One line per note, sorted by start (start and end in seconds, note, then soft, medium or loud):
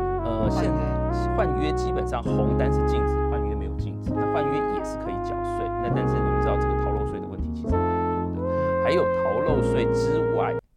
0.00 0.38 F#1 medium
0.00 0.38 A3 soft
0.00 0.40 C#4 soft
0.00 0.44 E4 soft
0.00 0.20 F#4 medium
0.00 0.45 F#4 soft
0.19 0.49 E4 medium
0.40 2.21 B1 medium
0.40 2.23 A3 soft
0.40 2.24 C#4 soft
0.40 2.25 D#4 soft
0.45 2.26 F#3 soft
0.45 1.11 D#4 medium
1.10 1.41 F4 medium
1.39 2.10 F#4 medium
2.25 3.74 C#2 medium
2.25 5.88 G#3 soft
2.25 4.06 C4 soft
2.25 4.09 D#4 soft
2.25 5.89 F4 soft
2.32 3.78 G#4 medium
3.79 4.05 G#2 medium
4.06 5.84 G#1 medium
4.06 5.88 C4 soft
4.11 5.90 D#4 soft
4.16 4.80 G#4 medium
4.79 5.07 D#4 medium
5.06 5.96 F4 medium
5.88 7.04 C2 medium
5.88 7.69 A#3 soft
5.88 7.66 C4 soft
5.92 7.70 D#4 soft
5.92 7.70 F#4 soft
5.92 7.43 G#4 medium
7.09 7.36 F#2 soft
7.38 7.66 D#2 medium
7.64 9.46 A3 soft
7.64 9.47 C4 soft
7.69 9.45 F2 medium
7.69 9.50 D#4 soft
7.69 8.28 A4 medium
7.76 9.48 F4 soft
8.37 9.55 C5 medium
9.48 10.59 A#1 medium
9.48 10.59 G#3 soft
9.48 10.59 C4 soft
9.48 10.59 C#4 soft
9.48 10.59 F4 soft
9.54 10.41 A#4 medium
10.46 10.59 A#4 medium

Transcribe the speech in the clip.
呃，换约换约基本上红单是禁止，换约没有禁止。那换约也是可以缴税。那但是我们知道这个逃漏税的问题其实还蛮多的，还有逃漏税之外。